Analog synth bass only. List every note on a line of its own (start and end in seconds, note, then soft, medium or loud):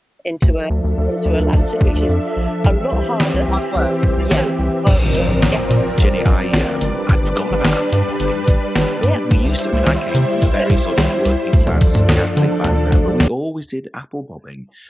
0.42 0.52 D2 loud
0.70 0.80 D2 loud
0.84 0.94 D2 loud
0.98 1.08 D2 loud
1.26 1.36 D2 loud
1.39 1.50 D2 medium
1.53 1.63 D2 medium
1.81 1.91 D2 loud
1.95 2.05 D2 medium
2.09 2.19 F2 medium
2.37 2.47 A#1 medium
2.64 2.75 C2 loud
2.92 3.02 C2 loud
3.34 3.44 C2 loud
3.48 3.58 C2 loud
3.76 3.86 C2 medium
4.03 4.13 C2 medium
4.17 4.27 C2 loud
4.31 4.41 A#1 medium
4.59 4.69 C2 medium
4.87 4.97 A#1 loud
5.00 5.11 A#1 loud
5.28 5.38 A#1 loud
5.42 5.52 A#1 loud
5.70 5.80 A#2 loud
5.98 6.08 A#1 loud
6.25 6.36 A#1 loud
6.53 6.63 A#1 loud
6.81 6.91 G1 loud
7.09 7.19 G1 loud
7.23 7.33 G1 loud
7.51 7.61 G1 loud
7.64 7.75 G1 loud
7.92 8.02 G2 loud
8.20 8.30 G1 loud
8.48 8.58 G1 loud
8.76 8.86 G1 loud
9.03 9.13 G2 medium
9.31 9.41 C2 loud
9.45 9.55 C2 loud
9.73 9.83 C2 loud
9.87 9.97 C2 loud
10.14 10.25 C3 loud
10.42 10.52 C2 loud
10.70 10.80 C2 loud
10.98 11.08 C2 medium
11.26 11.36 C2 loud
11.53 11.63 D2 loud
11.67 11.77 D2 medium
11.95 12.05 D2 medium
12.09 12.19 D2 loud
12.37 12.47 D3 loud
12.64 12.75 D2 loud
12.92 13.02 D2 loud
13.20 13.28 D2 loud